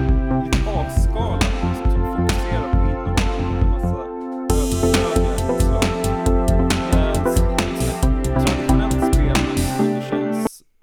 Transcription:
Already playing: C3 C4 E4 G4 G5
0.09 C2, kick
0.31 C3
0.53 C2, kick, snare
0.75 C2
0.97 F1 C4 F4 A4, kick
1.19 F1
1.30 F1
1.41 F1, kick, snare
1.63 F2
1.85 kick
1.96 F1
2.18 F2
2.29 F1, kick, snare
2.51 A1
2.73 F1, kick
2.84 F1
3.06 F1
3.17 F1, kick, snare
3.39 F1
3.50 F1
3.62 F1, kick
3.84 F2
4.50 F1 F3 C4 F4 G4 A4 E5, kick, closed hi-hat, crash
4.72 F1, closed hi-hat
4.83 F1 C4 F4 A4
4.94 F1, snare, closed hi-hat
5.16 F2 C4 F4 A4, kick, closed hi-hat
5.38 F1, closed hi-hat
5.49 C4 F4 B4
5.60 F1, kick, closed hi-hat
5.71 F1
5.82 F1 C4 F4 A4, snare, closed hi-hat
6.04 G1, closed hi-hat
6.26 F1 C4 F4 A4, kick, closed hi-hat
6.48 F1, kick, closed hi-hat
6.59 F1 C4 F4 A4
6.70 F1, snare, closed hi-hat
6.92 F2 C4 F4 A4, kick, closed hi-hat
7.14 F1, closed hi-hat
7.25 C4 F4 B4
7.36 F2, kick, closed hi-hat
7.58 F1 C4 F4 A4, snare, closed hi-hat
7.80 B1, open hi-hat
8.03 C2 C3 C4 D4 E4 G4, kick, closed hi-hat
8.24 C2, closed hi-hat
8.36 C2 C4 E4 G4
8.47 C2, snare, closed hi-hat
8.69 C3 C4 E4 G4, kick, closed hi-hat
8.91 C2, closed hi-hat
9.02 C4 E4 G4
9.13 C2, kick, closed hi-hat
9.24 C2
9.35 C2 C4 E4 G4, snare, closed hi-hat
9.57 F1, open hi-hat
9.79 A3 D4 G4
10.12 A3 D4 G4

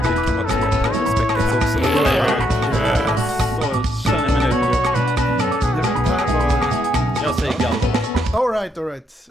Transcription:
0.01 E4 G#4 B4, cross-stick, closed hi-hat, low agogo, shekere
0.06 E1 B3 E4 E5
0.16 D6, closed hi-hat, high conga, shekere
0.27 F#1, kick, closed hi-hat, shekere
0.45 C#4 A4, low conga, shekere
0.49 G#1 B3 E4 G#4, cross-stick, closed hi-hat, low agogo
0.61 B5, closed hi-hat
0.72 A1 E3 B3 C#4 A4 C#5, kick, closed hi-hat, shekere
0.84 cross-stick, low agogo
0.91 E4 A4 C#5, closed hi-hat, high conga, low conga, shekere
0.97 B3 C#4
1.06 A1 B5, closed hi-hat, high conga, shekere
1.16 C#5, kick, closed hi-hat, shekere
1.28 C#6, cross-stick, low agogo
1.36 A2 E4 B4 C#5, closed hi-hat, low conga
1.40 C#4 A4, shekere
1.44 B3
1.51 A5, closed hi-hat, shekere
1.61 C#5, kick, cross-stick, closed hi-hat, high conga, low agogo, shekere
1.74 E2, high conga
1.80 C#4 A4 C#5, cross-stick, closed hi-hat, low agogo, shekere
1.87 B3 C#4
1.95 C#6, closed hi-hat, high conga
2.04 A1 B3 G#4, kick, closed hi-hat, shekere
2.25 F#4, cross-stick, closed hi-hat, low conga
2.29 A3 B3 C#4 A4, low agogo
2.34 G#4
2.38 A1 B3 F#4 B5, closed hi-hat
2.45 A3
2.50 A1 F#3 A3 D4 D5, kick, closed hi-hat, shekere
2.62 cross-stick, low agogo
2.71 A1 G#3 A3 D4 E4 D5, closed hi-hat, high conga, low conga, shekere
2.84 A5, closed hi-hat, high conga, shekere
2.95 A3 E4 D5, kick, closed hi-hat, shekere
3.06 A1 D6, cross-stick, low agogo
3.16 A3 D4 F#4 D5, closed hi-hat, low conga, shekere
3.29 F#5, closed hi-hat, shekere
3.39 A1 D5, kick, cross-stick, closed hi-hat, high conga, low agogo, shekere
3.52 high conga
3.60 A3 D4 D5, cross-stick, closed hi-hat, low agogo, shekere
3.72 A1 D6, closed hi-hat, high conga
3.84 kick, closed hi-hat, shekere
4.04 A1 A3 D4 A4, cross-stick, closed hi-hat, low conga, low agogo, shekere
4.08 D4
4.18 A5, closed hi-hat
4.26 B1 F#3 B3 D4 D5, kick, closed hi-hat, shekere
4.40 cross-stick, low agogo
4.50 B3 D4 F#4 C#5 D5, closed hi-hat, high conga, low conga, shekere
4.62 B1 B5, closed hi-hat, high conga
4.73 D5, kick, closed hi-hat, shekere
4.84 D6, cross-stick, low agogo
4.94 B2 B3 D4 B4 D5, closed hi-hat, low conga, shekere
5.07 F#5, closed hi-hat, shekere
5.17 D4 B4 D5, kick, cross-stick, closed hi-hat, high conga, low agogo, shekere
5.28 F#2, high conga
5.39 B3 C#4 D4 A4 D5, cross-stick, closed hi-hat, low agogo, shekere
5.51 D6, closed hi-hat, high conga
5.61 B1 B3 G#4, kick, closed hi-hat, shekere
5.74 A3 F#4
5.83 B3 D4 G#4, cross-stick, closed hi-hat, low conga, low agogo, shekere
5.95 B1 B5, closed hi-hat
6.05 E2 B3 G#4 E5, muted steel-string acoustic guitar stroke, kick, closed hi-hat, low conga, shekere
6.19 cross-stick, low agogo
6.27 B1 E4 G#4 E5, closed hi-hat, high conga, low conga, shekere
6.39 B5, closed hi-hat, high conga, shekere
6.49 G#5, kick, closed hi-hat, shekere
6.61 E2 D6, cross-stick, low agogo
6.71 E4 G#4 E5, closed hi-hat, low conga, shekere
6.83 G#5, closed hi-hat, shekere
6.93 B1 E5, kick, cross-stick, closed hi-hat, high conga, low agogo, shekere
7.06 high conga
7.15 G#4, cross-stick, closed hi-hat, low agogo, shekere
7.20 E4
7.26 E2 D6, closed hi-hat, high conga, shekere
7.37 kick, snare, shekere
7.50 snare, high conga
7.58 E2 G#4, snare, low conga, low agogo, shekere
7.62 E4
7.72 B5, snare, low conga
7.81 A1 E3 B3 C#4 A4 C#5, kick, shekere
7.94 snare, low agogo
8.03 B3 C#4 A4 C#5, shekere
8.14 E2 B5, snare
8.25 C#5, kick, shekere

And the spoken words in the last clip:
Det kan vara tre på Speckats Tack. också. Då, är jag, Yes! då känner jag mig nöjd med det också. Det är väl Per var... Väl, Jag säger. God of War. Alright, alright.